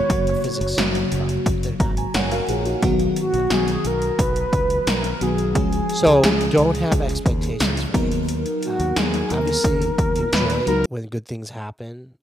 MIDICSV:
0, 0, Header, 1, 5, 480
1, 0, Start_track
1, 0, Tempo, 681818
1, 70, Time_signature, 4, 2, 24, 8
1, 7643, End_track
2, 0, Start_track
2, 0, Title_t, "Soft synth lead"
2, 0, Program_c, 0, 80
2, 0, Note_on_c, 0, 73, 111
2, 555, Note_off_c, 0, 73, 0
2, 2243, Note_on_c, 0, 66, 90
2, 2484, Note_on_c, 0, 68, 99
2, 2495, Note_off_c, 0, 66, 0
2, 2723, Note_on_c, 0, 70, 103
2, 2733, Note_off_c, 0, 68, 0
2, 2960, Note_on_c, 0, 71, 111
2, 2970, Note_off_c, 0, 70, 0
2, 3440, Note_on_c, 0, 70, 97
2, 3451, Note_off_c, 0, 71, 0
2, 3680, Note_on_c, 0, 68, 101
2, 3691, Note_off_c, 0, 70, 0
2, 3913, Note_off_c, 0, 68, 0
2, 3917, Note_on_c, 0, 68, 94
2, 5325, Note_off_c, 0, 68, 0
2, 6081, Note_on_c, 0, 66, 80
2, 6318, Note_on_c, 0, 68, 93
2, 6329, Note_off_c, 0, 66, 0
2, 6558, Note_on_c, 0, 70, 116
2, 6568, Note_off_c, 0, 68, 0
2, 7277, Note_on_c, 0, 71, 105
2, 7288, Note_off_c, 0, 70, 0
2, 7514, Note_off_c, 0, 71, 0
2, 7517, Note_on_c, 0, 70, 110
2, 7643, Note_off_c, 0, 70, 0
2, 7643, End_track
3, 0, Start_track
3, 0, Title_t, "FM electric piano"
3, 0, Program_c, 1, 5
3, 0, Control_c, 1, 64, 127
3, 0, Note_on_c, 1, 51, 62
3, 0, Note_on_c, 1, 56, 56
3, 0, Note_on_c, 1, 59, 56
3, 0, Note_on_c, 1, 66, 71
3, 62, Note_on_c, 1, 49, 71
3, 65, Note_on_c, 1, 54, 71
3, 69, Note_on_c, 1, 58, 71
3, 72, Note_off_c, 1, 66, 0
3, 72, Note_on_c, 1, 66, 81
3, 79, Control_c, 1, 64, 0
3, 81, Note_off_c, 1, 51, 0
3, 84, Note_off_c, 1, 56, 0
3, 85, Note_off_c, 1, 59, 0
3, 206, Control_c, 1, 64, 127
3, 364, Note_off_c, 1, 49, 0
3, 366, Note_off_c, 1, 54, 0
3, 368, Note_off_c, 1, 58, 0
3, 369, Note_off_c, 1, 66, 0
3, 544, Note_on_c, 1, 49, 76
3, 547, Note_on_c, 1, 54, 73
3, 551, Note_on_c, 1, 58, 73
3, 553, Note_on_c, 1, 66, 84
3, 1143, Note_off_c, 1, 49, 0
3, 1145, Note_off_c, 1, 54, 0
3, 1147, Note_off_c, 1, 58, 0
3, 1148, Note_off_c, 1, 66, 0
3, 1270, Note_on_c, 1, 82, 60
3, 1382, Note_off_c, 1, 82, 0
3, 1393, Note_on_c, 1, 80, 62
3, 1503, Note_off_c, 1, 80, 0
3, 1513, Note_on_c, 1, 73, 60
3, 1513, Note_on_c, 1, 78, 65
3, 1517, Note_on_c, 1, 70, 52
3, 1623, Note_off_c, 1, 78, 0
3, 1625, Note_off_c, 1, 70, 0
3, 1626, Note_off_c, 1, 73, 0
3, 1632, Note_on_c, 1, 77, 70
3, 1633, Note_on_c, 1, 70, 69
3, 1637, Note_on_c, 1, 66, 59
3, 1746, Note_off_c, 1, 70, 0
3, 1748, Note_off_c, 1, 66, 0
3, 1754, Note_on_c, 1, 68, 61
3, 1757, Note_on_c, 1, 65, 54
3, 1866, Note_off_c, 1, 68, 0
3, 1868, Note_off_c, 1, 65, 0
3, 1872, Note_on_c, 1, 66, 61
3, 1876, Note_on_c, 1, 63, 48
3, 1966, Note_off_c, 1, 77, 0
3, 1987, Note_off_c, 1, 66, 0
3, 1989, Note_on_c, 1, 51, 88
3, 1992, Note_on_c, 1, 54, 76
3, 1994, Note_on_c, 1, 59, 84
3, 1996, Note_on_c, 1, 66, 96
3, 1999, Control_c, 1, 64, 0
3, 2101, Note_off_c, 1, 63, 0
3, 2116, Control_c, 1, 64, 127
3, 2288, Note_off_c, 1, 51, 0
3, 2289, Note_off_c, 1, 54, 0
3, 2290, Note_off_c, 1, 59, 0
3, 2291, Note_off_c, 1, 66, 0
3, 2469, Note_on_c, 1, 51, 65
3, 2471, Note_on_c, 1, 54, 63
3, 2474, Note_on_c, 1, 59, 63
3, 2477, Note_on_c, 1, 66, 71
3, 3066, Note_off_c, 1, 51, 0
3, 3067, Note_off_c, 1, 54, 0
3, 3069, Note_off_c, 1, 59, 0
3, 3070, Note_off_c, 1, 66, 0
3, 3668, Note_on_c, 1, 51, 60
3, 3672, Note_on_c, 1, 54, 53
3, 3674, Note_on_c, 1, 59, 56
3, 3676, Note_on_c, 1, 66, 67
3, 3818, Note_off_c, 1, 51, 0
3, 3820, Note_off_c, 1, 54, 0
3, 3821, Note_off_c, 1, 59, 0
3, 3822, Note_off_c, 1, 66, 0
3, 3906, Note_on_c, 1, 53, 74
3, 3907, Note_on_c, 1, 56, 69
3, 3911, Note_on_c, 1, 61, 68
3, 3914, Note_on_c, 1, 68, 81
3, 3920, Control_c, 1, 64, 0
3, 4063, Control_c, 1, 64, 127
3, 4207, Note_off_c, 1, 53, 0
3, 4207, Note_off_c, 1, 56, 0
3, 4209, Note_off_c, 1, 61, 0
3, 4210, Note_off_c, 1, 68, 0
3, 4386, Note_on_c, 1, 53, 66
3, 4390, Note_on_c, 1, 56, 65
3, 4393, Note_on_c, 1, 61, 61
3, 4396, Note_on_c, 1, 68, 75
3, 4985, Note_off_c, 1, 53, 0
3, 4987, Note_off_c, 1, 56, 0
3, 4988, Note_off_c, 1, 61, 0
3, 4989, Note_off_c, 1, 68, 0
3, 5586, Note_on_c, 1, 54, 81
3, 5589, Note_on_c, 1, 59, 77
3, 5591, Note_on_c, 1, 63, 80
3, 5594, Note_on_c, 1, 70, 97
3, 5598, Control_c, 1, 64, 0
3, 5713, Control_c, 1, 64, 127
3, 6164, Note_off_c, 1, 54, 0
3, 6165, Note_off_c, 1, 59, 0
3, 6167, Note_off_c, 1, 63, 0
3, 6168, Note_off_c, 1, 70, 0
3, 6308, Note_on_c, 1, 54, 69
3, 6310, Note_on_c, 1, 59, 62
3, 6312, Note_on_c, 1, 63, 63
3, 6315, Note_on_c, 1, 70, 73
3, 6905, Note_off_c, 1, 54, 0
3, 6907, Note_off_c, 1, 59, 0
3, 6908, Note_off_c, 1, 63, 0
3, 6909, Note_off_c, 1, 70, 0
3, 7504, Note_on_c, 1, 54, 63
3, 7507, Note_on_c, 1, 59, 57
3, 7510, Note_on_c, 1, 63, 56
3, 7512, Note_on_c, 1, 66, 70
3, 7643, Note_off_c, 1, 54, 0
3, 7643, Note_off_c, 1, 59, 0
3, 7643, Note_off_c, 1, 63, 0
3, 7643, Note_off_c, 1, 66, 0
3, 7643, End_track
4, 0, Start_track
4, 0, Title_t, "Fingered electric bass"
4, 0, Program_c, 2, 33
4, 70, Note_on_c, 2, 30, 91
4, 243, Note_off_c, 2, 30, 0
4, 429, Note_on_c, 2, 30, 88
4, 516, Note_off_c, 2, 30, 0
4, 548, Note_on_c, 2, 30, 87
4, 722, Note_off_c, 2, 30, 0
4, 790, Note_on_c, 2, 30, 88
4, 963, Note_off_c, 2, 30, 0
4, 1028, Note_on_c, 2, 30, 88
4, 1202, Note_off_c, 2, 30, 0
4, 1267, Note_on_c, 2, 32, 87
4, 1441, Note_off_c, 2, 32, 0
4, 1510, Note_on_c, 2, 30, 96
4, 1683, Note_off_c, 2, 30, 0
4, 1749, Note_on_c, 2, 34, 80
4, 1922, Note_off_c, 2, 34, 0
4, 1990, Note_on_c, 2, 35, 92
4, 2163, Note_off_c, 2, 35, 0
4, 2349, Note_on_c, 2, 35, 87
4, 2436, Note_off_c, 2, 35, 0
4, 2468, Note_on_c, 2, 35, 91
4, 2642, Note_off_c, 2, 35, 0
4, 2709, Note_on_c, 2, 35, 92
4, 2882, Note_off_c, 2, 35, 0
4, 2949, Note_on_c, 2, 35, 100
4, 3122, Note_off_c, 2, 35, 0
4, 3187, Note_on_c, 2, 37, 80
4, 3361, Note_off_c, 2, 37, 0
4, 3429, Note_on_c, 2, 35, 96
4, 3602, Note_off_c, 2, 35, 0
4, 3669, Note_on_c, 2, 35, 87
4, 3910, Note_off_c, 2, 35, 0
4, 3910, Note_on_c, 2, 37, 93
4, 4083, Note_off_c, 2, 37, 0
4, 4270, Note_on_c, 2, 37, 90
4, 4357, Note_off_c, 2, 37, 0
4, 4391, Note_on_c, 2, 37, 97
4, 4563, Note_off_c, 2, 37, 0
4, 4632, Note_on_c, 2, 37, 86
4, 4804, Note_off_c, 2, 37, 0
4, 4870, Note_on_c, 2, 37, 98
4, 5043, Note_off_c, 2, 37, 0
4, 5109, Note_on_c, 2, 39, 88
4, 5282, Note_off_c, 2, 39, 0
4, 5352, Note_on_c, 2, 37, 96
4, 5524, Note_off_c, 2, 37, 0
4, 5592, Note_on_c, 2, 39, 91
4, 5937, Note_off_c, 2, 39, 0
4, 6192, Note_on_c, 2, 39, 79
4, 6278, Note_off_c, 2, 39, 0
4, 6312, Note_on_c, 2, 39, 95
4, 6484, Note_off_c, 2, 39, 0
4, 6552, Note_on_c, 2, 39, 80
4, 6724, Note_off_c, 2, 39, 0
4, 6789, Note_on_c, 2, 39, 93
4, 6962, Note_off_c, 2, 39, 0
4, 7028, Note_on_c, 2, 39, 79
4, 7202, Note_off_c, 2, 39, 0
4, 7274, Note_on_c, 2, 39, 86
4, 7445, Note_off_c, 2, 39, 0
4, 7513, Note_on_c, 2, 37, 82
4, 7643, Note_off_c, 2, 37, 0
4, 7643, End_track
5, 0, Start_track
5, 0, Title_t, "Drums"
5, 69, Note_on_c, 9, 36, 105
5, 70, Note_on_c, 9, 42, 88
5, 140, Note_off_c, 9, 36, 0
5, 140, Note_off_c, 9, 42, 0
5, 191, Note_on_c, 9, 42, 50
5, 261, Note_off_c, 9, 42, 0
5, 310, Note_on_c, 9, 42, 64
5, 380, Note_off_c, 9, 42, 0
5, 431, Note_on_c, 9, 42, 50
5, 501, Note_off_c, 9, 42, 0
5, 549, Note_on_c, 9, 38, 96
5, 549, Note_on_c, 9, 42, 77
5, 619, Note_off_c, 9, 38, 0
5, 620, Note_off_c, 9, 42, 0
5, 670, Note_on_c, 9, 42, 45
5, 740, Note_off_c, 9, 42, 0
5, 786, Note_on_c, 9, 42, 65
5, 857, Note_off_c, 9, 42, 0
5, 908, Note_on_c, 9, 42, 48
5, 978, Note_off_c, 9, 42, 0
5, 1028, Note_on_c, 9, 36, 85
5, 1030, Note_on_c, 9, 42, 74
5, 1098, Note_off_c, 9, 36, 0
5, 1100, Note_off_c, 9, 42, 0
5, 1149, Note_on_c, 9, 42, 52
5, 1219, Note_off_c, 9, 42, 0
5, 1267, Note_on_c, 9, 36, 80
5, 1267, Note_on_c, 9, 42, 59
5, 1337, Note_off_c, 9, 36, 0
5, 1338, Note_off_c, 9, 42, 0
5, 1388, Note_on_c, 9, 42, 48
5, 1458, Note_off_c, 9, 42, 0
5, 1508, Note_on_c, 9, 42, 85
5, 1510, Note_on_c, 9, 38, 97
5, 1579, Note_off_c, 9, 42, 0
5, 1581, Note_off_c, 9, 38, 0
5, 1630, Note_on_c, 9, 42, 51
5, 1700, Note_off_c, 9, 42, 0
5, 1750, Note_on_c, 9, 42, 61
5, 1820, Note_off_c, 9, 42, 0
5, 1869, Note_on_c, 9, 42, 45
5, 1940, Note_off_c, 9, 42, 0
5, 1989, Note_on_c, 9, 36, 109
5, 1989, Note_on_c, 9, 42, 85
5, 2059, Note_off_c, 9, 42, 0
5, 2060, Note_off_c, 9, 36, 0
5, 2108, Note_on_c, 9, 42, 48
5, 2179, Note_off_c, 9, 42, 0
5, 2227, Note_on_c, 9, 42, 67
5, 2298, Note_off_c, 9, 42, 0
5, 2349, Note_on_c, 9, 42, 46
5, 2419, Note_off_c, 9, 42, 0
5, 2467, Note_on_c, 9, 38, 96
5, 2467, Note_on_c, 9, 42, 80
5, 2537, Note_off_c, 9, 38, 0
5, 2538, Note_off_c, 9, 42, 0
5, 2589, Note_on_c, 9, 42, 49
5, 2660, Note_off_c, 9, 42, 0
5, 2707, Note_on_c, 9, 42, 68
5, 2778, Note_off_c, 9, 42, 0
5, 2828, Note_on_c, 9, 42, 47
5, 2899, Note_off_c, 9, 42, 0
5, 2948, Note_on_c, 9, 36, 87
5, 2951, Note_on_c, 9, 42, 81
5, 3019, Note_off_c, 9, 36, 0
5, 3022, Note_off_c, 9, 42, 0
5, 3069, Note_on_c, 9, 42, 52
5, 3140, Note_off_c, 9, 42, 0
5, 3188, Note_on_c, 9, 36, 78
5, 3190, Note_on_c, 9, 42, 59
5, 3258, Note_off_c, 9, 36, 0
5, 3260, Note_off_c, 9, 42, 0
5, 3310, Note_on_c, 9, 42, 52
5, 3380, Note_off_c, 9, 42, 0
5, 3429, Note_on_c, 9, 42, 85
5, 3431, Note_on_c, 9, 38, 97
5, 3500, Note_off_c, 9, 42, 0
5, 3501, Note_off_c, 9, 38, 0
5, 3549, Note_on_c, 9, 42, 55
5, 3619, Note_off_c, 9, 42, 0
5, 3670, Note_on_c, 9, 42, 64
5, 3740, Note_off_c, 9, 42, 0
5, 3790, Note_on_c, 9, 42, 47
5, 3861, Note_off_c, 9, 42, 0
5, 3909, Note_on_c, 9, 36, 106
5, 3909, Note_on_c, 9, 42, 90
5, 3980, Note_off_c, 9, 36, 0
5, 3980, Note_off_c, 9, 42, 0
5, 4031, Note_on_c, 9, 42, 51
5, 4101, Note_off_c, 9, 42, 0
5, 4150, Note_on_c, 9, 42, 64
5, 4220, Note_off_c, 9, 42, 0
5, 4271, Note_on_c, 9, 42, 51
5, 4341, Note_off_c, 9, 42, 0
5, 4390, Note_on_c, 9, 38, 96
5, 4390, Note_on_c, 9, 42, 78
5, 4460, Note_off_c, 9, 38, 0
5, 4461, Note_off_c, 9, 42, 0
5, 4511, Note_on_c, 9, 42, 50
5, 4581, Note_off_c, 9, 42, 0
5, 4629, Note_on_c, 9, 42, 65
5, 4700, Note_off_c, 9, 42, 0
5, 4750, Note_on_c, 9, 42, 48
5, 4821, Note_off_c, 9, 42, 0
5, 4869, Note_on_c, 9, 36, 90
5, 4873, Note_on_c, 9, 42, 80
5, 4940, Note_off_c, 9, 36, 0
5, 4944, Note_off_c, 9, 42, 0
5, 4992, Note_on_c, 9, 42, 52
5, 5063, Note_off_c, 9, 42, 0
5, 5109, Note_on_c, 9, 36, 76
5, 5112, Note_on_c, 9, 42, 57
5, 5179, Note_off_c, 9, 36, 0
5, 5183, Note_off_c, 9, 42, 0
5, 5232, Note_on_c, 9, 42, 50
5, 5303, Note_off_c, 9, 42, 0
5, 5352, Note_on_c, 9, 42, 87
5, 5354, Note_on_c, 9, 38, 92
5, 5422, Note_off_c, 9, 42, 0
5, 5424, Note_off_c, 9, 38, 0
5, 5472, Note_on_c, 9, 42, 53
5, 5542, Note_off_c, 9, 42, 0
5, 5591, Note_on_c, 9, 36, 97
5, 5594, Note_on_c, 9, 42, 64
5, 5662, Note_off_c, 9, 36, 0
5, 5664, Note_off_c, 9, 42, 0
5, 5713, Note_on_c, 9, 42, 51
5, 5783, Note_off_c, 9, 42, 0
5, 5833, Note_on_c, 9, 42, 89
5, 5903, Note_off_c, 9, 42, 0
5, 5954, Note_on_c, 9, 42, 51
5, 6024, Note_off_c, 9, 42, 0
5, 6072, Note_on_c, 9, 42, 69
5, 6143, Note_off_c, 9, 42, 0
5, 6193, Note_on_c, 9, 42, 48
5, 6263, Note_off_c, 9, 42, 0
5, 6311, Note_on_c, 9, 38, 98
5, 6311, Note_on_c, 9, 42, 78
5, 6381, Note_off_c, 9, 38, 0
5, 6382, Note_off_c, 9, 42, 0
5, 6433, Note_on_c, 9, 42, 47
5, 6503, Note_off_c, 9, 42, 0
5, 6549, Note_on_c, 9, 42, 66
5, 6619, Note_off_c, 9, 42, 0
5, 6670, Note_on_c, 9, 42, 46
5, 6741, Note_off_c, 9, 42, 0
5, 6789, Note_on_c, 9, 36, 92
5, 6791, Note_on_c, 9, 42, 81
5, 6859, Note_off_c, 9, 36, 0
5, 6862, Note_off_c, 9, 42, 0
5, 6911, Note_on_c, 9, 42, 52
5, 6981, Note_off_c, 9, 42, 0
5, 7029, Note_on_c, 9, 36, 76
5, 7031, Note_on_c, 9, 42, 63
5, 7099, Note_off_c, 9, 36, 0
5, 7102, Note_off_c, 9, 42, 0
5, 7150, Note_on_c, 9, 42, 52
5, 7220, Note_off_c, 9, 42, 0
5, 7270, Note_on_c, 9, 42, 87
5, 7272, Note_on_c, 9, 38, 94
5, 7340, Note_off_c, 9, 42, 0
5, 7342, Note_off_c, 9, 38, 0
5, 7391, Note_on_c, 9, 42, 49
5, 7461, Note_off_c, 9, 42, 0
5, 7512, Note_on_c, 9, 42, 62
5, 7582, Note_off_c, 9, 42, 0
5, 7643, End_track
0, 0, End_of_file